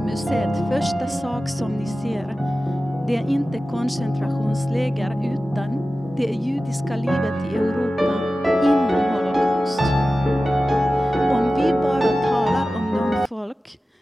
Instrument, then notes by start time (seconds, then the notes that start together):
grand piano
Already playing: C#2 G#2 D3 F3 F#3 C#4 G#5 A5
0.03 F3
0.27 G#2 F5
0.57 F3
0.81 F#2 F5
1.07 C#4
1.32 C#3
1.59 F#3
1.85 G#3
2.12 F#3
2.38 C#3 F#5
2.66 F#3
2.93 E3
3.20 F#3
3.47 C#3
3.73 F#3
3.97 C#3
4.22 C#4
4.47 C#3
4.73 F#3
4.98 G#3
5.24 F#3
5.52 C#3
5.77 F#3
6.04 E3
6.31 F#3
6.58 C#3
6.84 F#3
7.07 F#2 C#5
7.55 F#3 C#4 A4
7.98 F#3 C#4 A4 D5
8.44 F#3 C#4 A4 E5
8.66 G#5
8.89 F#3 C#4 A4 F#5
9.34 F#3 C#4 A4 G#5
9.79 C#2 A5
10.25 F#3 C#4 A4
10.46 F#5
10.69 F#3 C#4 A4 G#5
11.13 F#3 C#4 A4 F#5
11.59 F#3 C#4 A4
12.01 F#3 C#4 A4 A5
12.24 G#5
12.46 F#2 A#5
12.92 G#3 C4 G#4
13.12 F#5